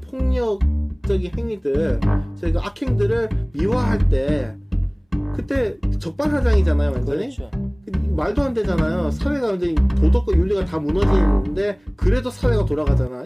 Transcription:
0.19 0.30 C2 medium
0.61 0.83 D2 medium
0.90 muted upright bass stroke soft
1.04 1.14 C2 medium
1.33 1.43 D2 medium
1.74 1.86 C2 medium
1.89 1.99 F#1 medium
2.02 2.14 G1 loud
2.45 2.56 F1 medium
2.87 3.09 A1 medium
3.16 muted upright bass stroke soft
3.31 3.41 A1 medium
3.59 3.69 G1 medium
3.72 3.93 G1 medium
4.00 4.11 F1 medium
4.28 4.39 G1 loud
4.72 4.82 F1 medium
5.12 5.34 G1 medium
5.40 muted upright bass stroke soft
5.55 5.65 F1 medium
5.83 5.93 G1 medium
6.25 6.36 F1 medium
6.41 6.51 C#2 medium
6.53 6.86 D2 loud
6.96 7.06 A1 medium
7.38 muted upright bass stroke medium
7.53 7.63 C2 medium
7.94 8.15 D2 medium
8.22 muted upright bass stroke soft
8.37 8.47 F2 medium
8.64 8.74 C#2 medium
8.78 9.11 D2 loud
9.21 9.31 D2 loud
9.63 muted upright bass stroke medium
9.77 9.87 C2 loud
9.90 10.12 C2 loud
10.32 10.43 D2 medium
10.46 muted upright bass stroke soft
10.61 10.71 F2 medium
10.89 10.99 F#1 medium
11.02 11.35 G1 loud
11.45 11.55 F1 medium
11.87 muted upright bass stroke soft
12.01 12.12 G1 medium
12.43 12.65 A1 medium
12.72 muted upright bass stroke soft
12.87 12.97 B1 loud

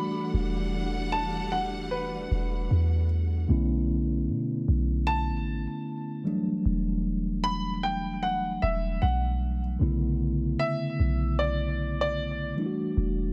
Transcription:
0.00 3.05 E3 medium
0.00 3.46 E3 medium
0.00 3.06 G3 medium
0.00 3.46 G3 medium
0.00 3.06 A3 medium
0.00 3.07 D4 medium
0.00 3.46 D4 medium
0.00 3.07 F#4 medium
0.00 3.45 A4 medium
0.00 3.46 F#5 medium
0.00 0.30 B5 medium
0.34 2.27 E1 loud
1.12 1.49 A5 loud
1.52 1.61 F#5 loud
1.91 3.06 B4 medium
2.31 2.69 E1 loud
2.71 3.46 E2 loud
3.47 4.30 B1 loud
3.47 6.21 D3 medium
3.47 6.21 A3 medium
3.47 6.22 B3 medium
3.47 6.22 C#4 medium
3.47 6.23 E4 medium
4.29 4.66 B2 loud
4.68 5.32 B1 loud
5.07 6.21 A5 loud
5.31 5.68 A1 loud
6.24 9.37 E3 medium
6.24 9.37 G3 medium
6.24 9.38 A3 medium
6.24 9.38 D4 medium
6.28 9.39 F#3 medium
6.66 8.59 E1 loud
7.44 7.80 B5 loud
7.83 8.24 G5 loud
8.23 8.63 F#5 medium
8.62 9.01 E1 loud
8.62 9.03 E5 medium
9.02 9.78 B1 loud
9.02 9.60 F#5 medium
9.79 10.57 B1 loud
9.79 12.54 C#3 medium
9.79 12.52 D3 medium
9.79 12.53 A3 medium
9.79 12.53 B3 medium
9.79 12.54 E4 medium
10.59 11.41 E5 loud
11.00 12.53 B1 loud
11.39 12.00 D5 loud
12.01 12.53 D5 loud
12.56 13.32 E3 medium
12.56 13.32 G3 medium
12.56 13.32 A3 medium
12.56 13.32 D4 medium
12.60 12.66 E4 medium
12.66 13.32 F#4 medium
12.97 13.32 E1 loud

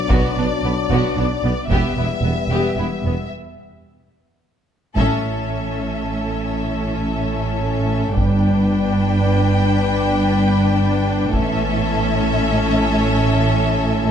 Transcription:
0.00 1.52 F#3 medium
0.00 1.52 D4 medium
0.00 1.66 D5 medium
0.09 0.17 B1 medium
0.09 0.22 B1 medium
0.09 0.19 B2 medium
0.09 0.36 B3 medium
0.09 0.35 F#4 medium
0.09 taiko medium
0.36 0.44 B1 soft
0.36 0.48 B1 soft
0.36 0.46 B2 soft
0.36 0.46 B3 soft
0.36 0.45 D4 soft
0.62 0.70 B1 soft
0.62 0.75 B1 soft
0.62 0.72 B2 soft
0.62 0.72 B3 soft
0.62 0.73 B3 soft
0.89 0.97 B1 medium
0.89 1.01 B1 medium
0.89 0.98 B2 medium
0.89 1.15 B3 medium
0.89 1.16 F#4 soft
0.89 taiko medium
1.16 1.24 B1 soft
1.16 1.28 B1 soft
1.16 1.25 B2 soft
1.16 1.25 B3 soft
1.16 1.25 D4 soft
1.43 1.51 B1 soft
1.43 1.54 B1 soft
1.43 1.52 B2 soft
1.43 1.52 B3 soft
1.43 1.53 B3 soft
1.68 1.76 E1 soft
1.68 1.82 E1 medium
1.68 1.78 E2 medium
1.68 3.28 G3 soft
1.68 3.28 B3 soft
1.68 1.96 B3 medium
1.68 1.96 G4 soft
1.68 3.29 E5 soft
1.68 taiko medium
1.96 2.04 E1 soft
1.96 2.09 E1 soft
1.96 2.05 E2 soft
1.96 2.06 B3 soft
1.96 2.06 E4 soft
2.22 2.30 E1 soft
2.22 2.35 E1 soft
2.22 2.32 E2 soft
2.22 2.32 B3 soft
2.22 2.33 B3 soft
2.49 2.57 E1 soft
2.49 2.61 E1 soft
2.49 2.59 E2 soft
2.49 2.77 B3 soft
2.49 2.77 G4 soft
2.77 2.85 E1 soft
2.77 2.89 E1 soft
2.77 2.86 E2 soft
2.77 2.87 B3 soft
2.77 2.87 E4 soft
3.04 3.12 E1 soft
3.04 3.16 E1 soft
3.04 3.13 E2 soft
3.04 3.14 B3 soft
4.96 8.12 A1 medium
4.96 8.12 A2 medium
4.96 8.12 A3 soft
4.96 8.12 C#4 soft
4.96 8.13 C#4 soft
4.96 8.12 A4 soft
4.96 8.13 E5 soft
4.96 taiko soft
8.16 11.29 G1 soft
8.16 11.30 G2 soft
8.16 12.09 B3 soft
8.16 11.34 D4 soft
8.16 11.30 D4 soft
8.16 11.33 B4 soft
8.16 11.33 G5 soft
8.16 taiko medium
11.33 14.11 A1 soft
11.33 14.11 A2 medium
11.33 14.11 C#4 medium
11.33 14.11 A4 medium
11.33 14.11 E5 medium
11.33 taiko medium
12.13 14.11 A3 medium

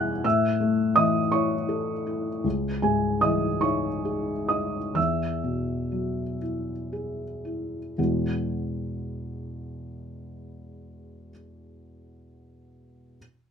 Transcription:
0.00 0.21 E2 medium
0.00 0.27 B2 soft
0.00 0.27 E3 soft
0.00 0.27 E4 soft
0.00 0.11 G#4 soft
0.00 0.25 E5 medium
0.00 0.22 F#5 soft
0.00 0.27 G#5 medium
0.00 0.24 E6 medium
0.00 0.24 F#6 medium
0.00 0.26 G#6 medium
0.24 2.41 A2 medium
0.24 0.92 E5 medium
0.24 0.96 E6 medium
0.60 1.18 A3 soft
0.96 1.55 E3 soft
0.96 1.30 D#5 medium
0.96 1.32 D#6 medium
1.32 1.92 E4 soft
1.32 2.41 C#5 medium
1.32 2.45 C#6 medium
1.69 2.29 A4 soft
2.07 2.45 E4 soft
2.44 4.92 C#2 soft
2.82 3.47 G#2 soft
2.82 3.20 G#4 soft
2.82 3.22 G#5 medium
3.21 3.88 E3 soft
3.21 3.61 D#5 medium
3.21 3.63 D#6 medium
3.61 4.31 D#4 soft
3.61 4.46 C#5 soft
3.61 4.49 C#6 medium
4.05 4.77 G#4 soft
4.49 4.96 D#4 soft
4.49 4.93 D#5 soft
4.49 4.96 D#6 medium
4.95 7.93 E2 soft
4.95 6.36 E5 soft
4.95 6.40 E6 medium
5.44 6.21 B2 soft
5.92 6.70 F#3 soft
6.41 7.23 E4 soft
6.93 7.78 G#4 soft
7.45 7.98 E4 soft
7.98 11.30 E2 soft
7.98 11.30 B2 soft
7.98 11.30 G#3 soft
7.98 11.31 B3 soft
7.98 11.31 E4 soft
7.98 11.31 F#4 soft

